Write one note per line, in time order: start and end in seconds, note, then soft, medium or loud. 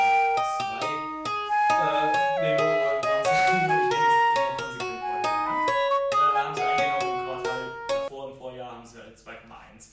0.00 0.36 A#4 medium
0.00 0.82 G5 loud
0.37 0.59 D#5 medium
0.60 0.81 G4 medium
0.82 1.25 D#4 medium
1.25 1.47 G#4 medium
1.49 1.90 G#5 loud
1.70 2.13 D#4 medium
1.93 2.39 G#5 medium
2.14 2.57 C#5 medium
2.37 3.03 E5 medium
2.58 3.01 G#4 medium
3.03 3.24 G#4 medium
3.03 3.24 D#5 medium
3.25 3.46 C#4 medium
3.25 3.66 F#5 loud
3.47 3.90 F#4 medium
3.69 3.92 G#5 medium
3.91 4.34 A#4 medium
3.91 4.57 A#5 loud
4.36 4.57 C#4 medium
4.58 4.80 A#4 medium
4.80 5.23 F#4 medium
5.02 5.48 G#5 medium
5.24 5.67 D#4 medium
5.46 5.90 B5 medium
5.68 6.11 C#5 medium
5.90 5.96 C#6 medium
6.12 6.55 G#4 medium
6.12 6.33 D#6 loud
6.35 6.41 G#5 loud
6.57 6.78 G#4 medium
6.57 7.20 F#5 medium
6.78 7.00 C#4 medium
7.00 7.44 F#4 medium
7.45 7.88 A#4 medium
7.89 8.08 C#4 medium